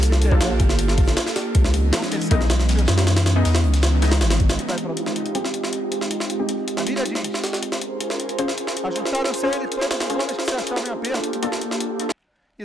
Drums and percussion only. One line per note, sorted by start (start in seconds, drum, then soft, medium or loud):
0.03 closed hi-hat medium
0.12 snare soft
0.22 closed hi-hat medium
0.31 kick medium
0.41 snare loud
0.41 closed hi-hat medium
0.60 kick medium
0.60 closed hi-hat medium
0.69 snare medium
0.69 snare soft
0.79 closed hi-hat medium
0.88 snare soft
0.98 kick loud
0.98 closed hi-hat medium
0.98 open hi-hat medium
1.08 snare medium
1.08 closed hi-hat soft
1.17 snare loud
1.17 closed hi-hat medium
1.26 snare soft
1.26 snare loud
1.36 snare soft
1.36 closed hi-hat medium
1.55 kick loud
1.55 closed hi-hat medium
1.65 snare medium
1.74 closed hi-hat medium
1.93 snare loud
1.93 closed hi-hat medium
2.02 snare soft
2.11 snare soft
2.11 closed hi-hat medium
2.22 closed hi-hat soft
2.31 kick loud
2.31 closed hi-hat medium
2.41 snare soft
2.50 snare loud
2.50 closed hi-hat medium
2.59 snare soft
2.59 closed hi-hat soft
2.69 snare loud
2.69 closed hi-hat medium
2.79 closed hi-hat soft
2.88 snare loud
2.88 closed hi-hat medium
2.98 snare loud
2.98 snare soft
2.98 closed hi-hat medium
3.07 snare loud
3.07 closed hi-hat medium
3.17 snare loud
3.17 closed hi-hat medium
3.26 snare loud
3.26 closed hi-hat medium
3.45 snare loud
3.45 closed hi-hat medium
3.55 snare loud
3.55 closed hi-hat medium
3.64 closed hi-hat medium
3.74 snare soft
3.74 closed hi-hat medium
3.83 snare loud
3.83 closed hi-hat medium
4.02 snare loud
4.02 closed hi-hat medium
4.12 snare loud
4.12 closed hi-hat medium
4.21 snare loud
4.21 closed hi-hat medium
4.30 snare medium
4.30 snare loud
4.30 closed hi-hat medium
4.40 kick medium
4.40 closed hi-hat medium
4.49 snare loud
4.49 closed hi-hat medium
4.59 closed hi-hat medium
4.69 snare medium
4.78 closed hi-hat medium
4.97 closed hi-hat medium
5.06 snare soft
5.16 closed hi-hat medium
5.26 closed hi-hat soft
5.35 closed hi-hat medium
5.44 snare soft
5.54 closed hi-hat medium
5.64 snare soft
5.73 closed hi-hat medium
5.92 closed hi-hat medium
6.01 snare soft
6.11 closed hi-hat medium
6.20 snare soft
6.30 closed hi-hat medium
6.49 closed hi-hat medium
6.68 closed hi-hat medium
6.77 snare medium
6.87 closed hi-hat medium
6.96 snare soft
7.06 closed hi-hat medium
7.15 snare soft
7.24 closed hi-hat medium
7.34 snare soft
7.44 snare soft
7.44 closed hi-hat medium
7.53 snare soft
7.63 closed hi-hat medium
7.72 snare medium
7.81 closed hi-hat medium
8.01 closed hi-hat medium
8.10 snare soft
8.20 closed hi-hat medium
8.29 closed hi-hat soft
8.39 closed hi-hat medium
8.48 snare soft
8.58 closed hi-hat medium
8.67 snare soft
8.77 closed hi-hat medium
8.96 closed hi-hat medium
9.05 snare soft
9.15 closed hi-hat medium
9.24 snare soft
9.34 closed hi-hat medium
9.53 closed hi-hat medium
9.72 closed hi-hat medium
9.81 snare soft
9.91 snare medium
9.91 closed hi-hat medium
10.00 snare medium
10.00 closed hi-hat medium
10.10 closed hi-hat medium
10.19 snare soft
10.29 closed hi-hat medium
10.39 snare soft
10.48 snare medium
10.48 closed hi-hat medium
10.57 snare soft
10.67 closed hi-hat medium
10.76 snare medium
10.86 closed hi-hat medium
11.05 closed hi-hat medium
11.14 snare soft
11.24 closed hi-hat medium
11.33 closed hi-hat soft
11.43 closed hi-hat medium
11.52 snare soft
11.61 closed hi-hat medium
11.71 snare soft
11.80 closed hi-hat medium
12.00 closed hi-hat medium
12.09 snare soft